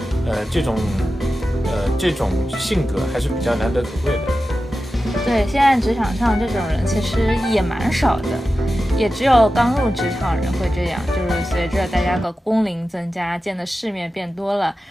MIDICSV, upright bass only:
0, 0, Header, 1, 2, 480
1, 0, Start_track
1, 0, Tempo, 438276
1, 124, Time_signature, 4, 2, 24, 8
1, 13403, End_track
2, 0, Start_track
2, 0, Title_t, "Upright bass"
2, 0, Program_c, 0, 32
2, 123, Note_on_c, 0, 28, 87
2, 336, Note_off_c, 0, 28, 0
2, 489, Note_on_c, 0, 28, 77
2, 805, Note_off_c, 0, 28, 0
2, 846, Note_on_c, 0, 28, 76
2, 1271, Note_off_c, 0, 28, 0
2, 1328, Note_on_c, 0, 28, 90
2, 1436, Note_off_c, 0, 28, 0
2, 1567, Note_on_c, 0, 28, 85
2, 1993, Note_off_c, 0, 28, 0
2, 2043, Note_on_c, 0, 36, 87
2, 2258, Note_off_c, 0, 36, 0
2, 2413, Note_on_c, 0, 36, 79
2, 2730, Note_off_c, 0, 36, 0
2, 2769, Note_on_c, 0, 36, 78
2, 3195, Note_off_c, 0, 36, 0
2, 3249, Note_on_c, 0, 36, 94
2, 3360, Note_off_c, 0, 36, 0
2, 3489, Note_on_c, 0, 36, 85
2, 3917, Note_off_c, 0, 36, 0
2, 3968, Note_on_c, 0, 38, 90
2, 4184, Note_off_c, 0, 38, 0
2, 4329, Note_on_c, 0, 38, 78
2, 4650, Note_off_c, 0, 38, 0
2, 4683, Note_on_c, 0, 38, 81
2, 4902, Note_off_c, 0, 38, 0
2, 4932, Note_on_c, 0, 38, 92
2, 5147, Note_off_c, 0, 38, 0
2, 5163, Note_on_c, 0, 36, 75
2, 5386, Note_off_c, 0, 36, 0
2, 5410, Note_on_c, 0, 35, 79
2, 5630, Note_off_c, 0, 35, 0
2, 5645, Note_on_c, 0, 33, 74
2, 5868, Note_off_c, 0, 33, 0
2, 5892, Note_on_c, 0, 31, 89
2, 6108, Note_off_c, 0, 31, 0
2, 6254, Note_on_c, 0, 31, 77
2, 6575, Note_off_c, 0, 31, 0
2, 6615, Note_on_c, 0, 31, 80
2, 7043, Note_off_c, 0, 31, 0
2, 7101, Note_on_c, 0, 31, 89
2, 7211, Note_off_c, 0, 31, 0
2, 7338, Note_on_c, 0, 30, 88
2, 7765, Note_off_c, 0, 30, 0
2, 7821, Note_on_c, 0, 28, 89
2, 8034, Note_off_c, 0, 28, 0
2, 8188, Note_on_c, 0, 28, 75
2, 8503, Note_off_c, 0, 28, 0
2, 8542, Note_on_c, 0, 28, 80
2, 8967, Note_off_c, 0, 28, 0
2, 9027, Note_on_c, 0, 28, 92
2, 9134, Note_off_c, 0, 28, 0
2, 9260, Note_on_c, 0, 28, 91
2, 9685, Note_off_c, 0, 28, 0
2, 9742, Note_on_c, 0, 33, 93
2, 9954, Note_off_c, 0, 33, 0
2, 10105, Note_on_c, 0, 33, 85
2, 10420, Note_off_c, 0, 33, 0
2, 10462, Note_on_c, 0, 33, 85
2, 10885, Note_off_c, 0, 33, 0
2, 10939, Note_on_c, 0, 33, 96
2, 11047, Note_off_c, 0, 33, 0
2, 11174, Note_on_c, 0, 36, 91
2, 11599, Note_off_c, 0, 36, 0
2, 11652, Note_on_c, 0, 38, 96
2, 11865, Note_off_c, 0, 38, 0
2, 12014, Note_on_c, 0, 38, 82
2, 12329, Note_off_c, 0, 38, 0
2, 12369, Note_on_c, 0, 38, 88
2, 12793, Note_off_c, 0, 38, 0
2, 12843, Note_on_c, 0, 38, 98
2, 12954, Note_off_c, 0, 38, 0
2, 13088, Note_on_c, 0, 38, 93
2, 13403, Note_off_c, 0, 38, 0
2, 13403, End_track
0, 0, End_of_file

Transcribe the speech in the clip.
呃，这种呃这种性格还是比较难得可贵的。对，现在职场上这种人其实也蛮少的，也只有刚入职场人会这样。就是随着大家的工龄增加，见的世面变多了，